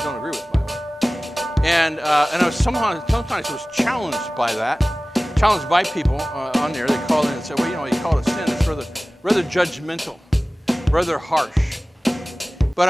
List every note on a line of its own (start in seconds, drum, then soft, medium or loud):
0.20 tabla na soft
0.33 closed hi-hat medium
0.33 tabla na soft
0.54 kick medium
0.54 tabla na soft
0.67 closed hi-hat medium
0.67 tabla na medium
0.88 tabla na soft
1.02 snare loud
1.02 closed hi-hat medium
1.02 tabla na soft
1.22 closed hi-hat soft
1.22 tabla na soft
1.37 closed hi-hat medium
1.37 tabla na medium
1.57 kick loud
1.57 tabla na soft
1.71 closed hi-hat medium
1.71 tabla na soft
1.93 tabla na soft
2.05 open hi-hat medium
2.05 tabla na medium
2.26 tabla na soft
2.40 snare loud
2.40 closed hi-hat medium
2.40 tabla na soft
2.60 kick medium
2.60 tabla na soft
2.74 closed hi-hat medium
2.74 tabla na medium
2.95 tabla na soft
3.09 kick loud
3.09 closed hi-hat medium
3.09 tabla na soft
3.29 closed hi-hat soft
3.29 tabla na soft
3.44 closed hi-hat medium
3.44 tabla na medium
3.64 tabla na soft
3.77 snare loud
3.77 closed hi-hat medium
3.77 tabla na soft
3.98 tabla na soft
4.12 closed hi-hat medium
4.12 tabla na loud
4.33 tabla na soft
4.47 closed hi-hat medium
4.47 tabla na soft
4.68 tabla na soft
4.81 kick medium
4.81 closed hi-hat medium
4.81 tabla na medium
5.02 tabla na soft
5.15 snare medium
5.15 closed hi-hat medium
5.15 tabla na soft
5.36 kick loud
5.36 tabla na soft
5.50 closed hi-hat medium
5.50 tabla na medium
5.71 tabla na soft
5.84 closed hi-hat medium
5.84 tabla na soft
6.05 kick medium
6.05 tabla na soft
6.19 closed hi-hat medium
6.19 tabla na medium
6.41 tabla na soft
6.54 snare loud
6.54 closed hi-hat medium
6.54 tabla na medium
6.74 closed hi-hat soft
6.74 tabla na soft
6.88 snare loud
6.88 closed hi-hat medium
6.88 tabla na medium
7.09 snare medium
7.09 closed hi-hat medium
7.09 tabla na soft
7.22 snare medium
7.22 closed hi-hat medium
7.22 tabla na soft
7.43 tabla na soft
7.57 snare medium
7.57 closed hi-hat medium
7.57 tabla na medium
7.77 tabla na soft
7.91 snare loud
7.91 closed hi-hat medium
7.91 tabla na soft
8.12 kick medium
8.12 tabla na soft
8.26 snare loud
8.26 closed hi-hat medium
8.26 tabla na medium
8.47 snare medium
8.47 closed hi-hat medium
8.47 tabla na soft
8.61 kick loud
8.61 closed hi-hat medium
8.81 closed hi-hat soft
8.95 closed hi-hat medium
9.30 snare loud
9.30 closed hi-hat medium
9.65 closed hi-hat medium
9.99 closed hi-hat medium
10.33 kick medium
10.33 closed hi-hat medium
10.68 snare loud
10.68 closed hi-hat medium
10.87 kick loud
11.02 closed hi-hat medium
11.37 closed hi-hat medium
11.57 kick loud
11.72 closed hi-hat medium
12.05 snare loud
12.05 closed hi-hat medium
12.26 closed hi-hat soft
12.40 closed hi-hat medium
12.61 kick medium